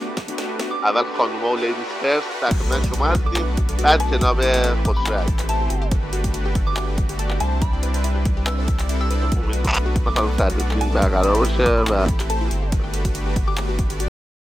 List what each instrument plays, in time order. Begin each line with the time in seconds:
Already playing: supersaw synth A3 D4 F#4 G4 B4, riser
0.17 kick, snare, closed hi-hat
0.27 synth pluck A3 B3 D4 F#4, supersaw synth A3 D4 F#4 G4 B4, closed hi-hat
0.38 snare, closed hi-hat
0.59 synth pluck A3 B3 D4 F#4, supersaw synth A3 D4 F#4 G4 B4, snare, closed hi-hat
0.71 synth bell D6
0.81 supersaw synth A3 D4 F#4 G4 B4
1.13 supersaw synth A3 D4 F#4 G4 B4
1.23 supersaw synth A3 D4 F#4 G4 B4
1.56 supersaw synth A3 D4 F#4 G4 B4
1.66 supersaw synth A3 D4 F#4 G4 B4, swell
1.87 supersaw synth A3 D4 F#4 G4 B4
2.08 supersaw synth A3 D4 F#4 G4 B4
2.30 supersaw synth A3 D4 F#4 G4 B4
2.51 sub bass B1, supersaw synth A3 B3 D4 F#4 B4, synth arpeggio sound F#4, kick, closed hi-hat, crash, impact
2.62 synth arpeggio sound A4
2.72 synth arpeggio sound B4, closed hi-hat
2.84 supersaw synth A3 B3 D4 F#4 B4, synth arpeggio sound D5, kick, closed hi-hat
2.94 synth arpeggio sound F#4, closed hi-hat
3.05 synth arpeggio sound A4
3.15 supersaw synth A3 B3 D4 F#4 B4, synth arpeggio sound F#4, kick, closed hi-hat
3.26 synth arpeggio sound A4, synth bell D6
3.36 supersaw synth A3 B3 D4 F#4 B4, synth arpeggio sound B4, clap, closed hi-hat
3.48 synth arpeggio sound D5
3.57 synth arpeggio sound F#4, kick, closed hi-hat
3.69 supersaw synth A3 B3 D4 F#4 D5, synth arpeggio sound A4, closed hi-hat
3.79 synth arpeggio sound F#4, closed hi-hat
3.90 synth arpeggio sound A4, clap
4.00 supersaw synth A3 B3 D4 F#4 D5, synth arpeggio sound B4, synth bell A5, closed hi-hat
4.11 synth arpeggio sound D5
4.21 sub bass A1, supersaw synth A3 C4 E4 G4 D5, synth arpeggio sound E4, kick, closed hi-hat
4.33 synth arpeggio sound G4
4.42 synth arpeggio sound E4, closed hi-hat
4.54 supersaw synth A3 C4 E4 G4 B4, synth arpeggio sound G4, closed hi-hat
4.64 synth arpeggio sound A4, closed hi-hat
4.75 synth arpeggio sound B4
4.85 supersaw synth A3 C4 E4 G4 B4, synth arpeggio sound E4, synth bell D6, kick, closed hi-hat
4.96 synth arpeggio sound G4, synth bell B5
5.06 synth arpeggio sound E4, clap, closed hi-hat
5.18 supersaw synth A3 C4 E4 G4 A4, synth arpeggio sound G4
5.28 synth arpeggio sound A4, kick, closed hi-hat
5.39 supersaw synth A3 C4 E4 G4 B4, synth arpeggio sound B4, clap, closed hi-hat
5.49 supersaw synth A3 C4 E4 G4 C5, synth arpeggio sound E4, synth bell A5, closed hi-hat
5.60 synth arpeggio sound G4
5.70 sub bass G1, synth arpeggio sound F#4, closed hi-hat
5.82 synth arpeggio sound G4
5.91 supersaw synth A3 D4 F#4 G4 B4, synth arpeggio sound A4, kick, closed hi-hat
6.03 synth arpeggio sound B4
6.13 synth arpeggio sound F#4, closed hi-hat
6.24 supersaw synth A3 D4 F#4 G4 B4, synth arpeggio sound G4, kick, closed hi-hat
6.34 synth arpeggio sound F#4, closed hi-hat
6.45 synth arpeggio sound G4
6.55 supersaw synth A3 D4 F#4 G4 B4, synth arpeggio sound A4, kick, closed hi-hat
6.67 synth arpeggio sound B4, synth bell D6
6.77 supersaw synth A3 D4 F#4 G4 B4, synth arpeggio sound F#4, synth bell D6, clap, closed hi-hat
6.88 synth arpeggio sound G4
6.98 synth arpeggio sound F#4, kick, closed hi-hat
7.09 supersaw synth A3 D4 F#4 G4 D5, synth arpeggio sound G4, closed hi-hat
7.19 synth arpeggio sound A4, closed hi-hat
7.30 synth arpeggio sound B4, clap
7.40 sub bass C2, supersaw synth G3 C4 D4 E4 C5, synth arpeggio sound E4, synth bell A5, closed hi-hat
7.52 synth arpeggio sound G4
7.62 supersaw synth G3 C4 D4 E4 D5, synth arpeggio sound E4, synth bell B5, kick, closed hi-hat
7.73 synth arpeggio sound G4
7.83 synth arpeggio sound B4, closed hi-hat
7.94 supersaw synth G3 C4 D4 E4 B4, synth arpeggio sound C5, closed hi-hat
8.04 synth arpeggio sound E4, closed hi-hat
8.16 synth arpeggio sound G4
8.25 supersaw synth G3 C4 D4 E4 B4, synth arpeggio sound E4, kick, closed hi-hat
8.37 synth arpeggio sound G4
8.47 synth arpeggio sound B4, synth bell E6, clap, closed hi-hat
8.58 supersaw synth G3 C4 D4 E4 A4, synth arpeggio sound C5
8.68 synth arpeggio sound E4, kick, closed hi-hat
8.79 supersaw synth G3 C4 D4 E4 D5, synth arpeggio sound G4, clap, closed hi-hat
8.89 supersaw synth G3 C4 D4 E4 A4, synth arpeggio sound E4, closed hi-hat
9.01 synth arpeggio sound G4, synth bell E6
9.11 supersaw synth G3 C4 D4 E4 D5, synth arpeggio sound B4, closed hi-hat
9.22 synth arpeggio sound C5
9.32 sub bass B1, supersaw synth A3 B3 D4 F#4 B4, synth arpeggio sound F#4, kick, closed hi-hat
9.43 synth arpeggio sound A4
9.53 synth arpeggio sound F#4, closed hi-hat
9.64 supersaw synth A3 B3 D4 F#4 B4, synth arpeggio sound A4, kick, closed hi-hat
9.74 synth arpeggio sound B4, closed hi-hat
9.86 synth arpeggio sound F#4
9.96 supersaw synth A3 B3 D4 F#4 B4, synth arpeggio sound F#4, kick, closed hi-hat
10.07 synth arpeggio sound A4, synth bell D6
10.17 supersaw synth A3 B3 D4 F#4 B4, synth arpeggio sound F#4, synth bell D6, clap, closed hi-hat
10.28 synth arpeggio sound A4
10.38 synth arpeggio sound B4, kick, closed hi-hat
10.49 supersaw synth A3 B3 D4 F#4 D5, synth arpeggio sound F#4, closed hi-hat
10.60 synth arpeggio sound F#4, closed hi-hat
10.71 synth arpeggio sound A4, clap
10.81 supersaw synth A3 B3 D4 F#4 D5, synth arpeggio sound F#4, synth bell A5, closed hi-hat
10.92 synth arpeggio sound A4
11.02 sub bass A1, supersaw synth A3 C4 E4 G4 D5, synth arpeggio sound A4, kick, closed hi-hat
11.13 synth arpeggio sound E4
11.23 synth arpeggio sound E4, closed hi-hat
11.35 supersaw synth A3 C4 E4 G4 B4, synth arpeggio sound G4, closed hi-hat
11.45 synth arpeggio sound E4, closed hi-hat
11.56 synth arpeggio sound G4
11.66 supersaw synth A3 C4 E4 G4 B4, synth arpeggio sound A4, synth bell D6, kick, closed hi-hat
11.77 synth arpeggio sound E4, synth bell B5
11.87 synth arpeggio sound E4, clap, closed hi-hat
11.99 supersaw synth A3 C4 E4 G4 A4, synth arpeggio sound G4
12.08 synth arpeggio sound E4, kick, closed hi-hat
12.20 supersaw synth A3 C4 E4 G4 B4, synth arpeggio sound G4, clap, closed hi-hat
12.30 supersaw synth A3 C4 E4 G4 C5, synth arpeggio sound A4, synth bell A5, closed hi-hat
12.41 synth arpeggio sound E4
12.51 sub bass G1, synth arpeggio sound F#4, closed hi-hat
12.62 synth arpeggio sound G4
12.72 supersaw synth A3 D4 F#4 G4 B4, synth arpeggio sound F#4, kick, closed hi-hat
12.84 synth arpeggio sound G4
12.94 synth arpeggio sound A4, closed hi-hat
13.05 supersaw synth A3 D4 F#4 G4 B4, synth arpeggio sound F#4, kick, closed hi-hat
13.15 synth arpeggio sound F#4, closed hi-hat
13.26 synth arpeggio sound G4
13.36 supersaw synth A3 D4 F#4 G4 B4, synth arpeggio sound F#4, kick, closed hi-hat
13.47 synth arpeggio sound G4, synth bell D6
13.57 supersaw synth A3 D4 F#4 G4 B4, synth arpeggio sound A4, synth bell D6, clap, closed hi-hat
13.69 synth arpeggio sound F#4
13.79 synth arpeggio sound F#4, kick, closed hi-hat
13.90 supersaw synth A3 D4 F#4 G4 D5, synth arpeggio sound G4, closed hi-hat
14.00 synth arpeggio sound F#4, closed hi-hat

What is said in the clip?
اول خانوما و لیدیز فرست در خدمت شما هستیم. بعد جناب خسرو عزیز. خب امیدوارم خانم صدرالدین برقرار باشه و استفاده کنیم.